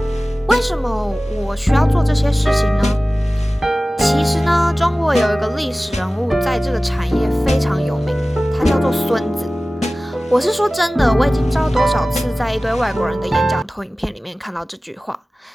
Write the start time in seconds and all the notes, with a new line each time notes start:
Already playing: E1 C#3 A3 B3 C#4 G4 A4 E5
0.51 B4, brush sweep, snare, hi-hat pedal
1.11 C#5
1.67 G#1 D3 A#3 C4 G5, brush sweep
2.46 G4 D#5
2.83 brush sweep, snare, hi-hat pedal
3.62 A#4 G5, muted upright bass stroke
3.99 D#2 C4 G#4 F5, brush sweep, snare
4.03 G#3
5.15 G4 D#5, brush sweep, snare, hi-hat pedal
5.93 F#2, snare
6.30 B1 F4 D5, brush sweep
7.11 D3 A3 B3 F4
7.46 D2 E5, brush sweep, snare, hi-hat pedal
7.77 D5
8.07 B4
8.36 A4
8.62 E2 E3 G#3 D4, brush sweep, snare
8.68 F4
9.82 G#4, brush sweep, snare, hi-hat pedal
10.13 B4
10.41 D5
10.71 E5
10.95 A1 C3 A3, brush sweep
11.02 B2
11.06 G4
11.76 D5 B5
12.16 brush sweep, snare, hi-hat pedal
12.94 G3 A4
13.31 E1 C5 A5, brush sweep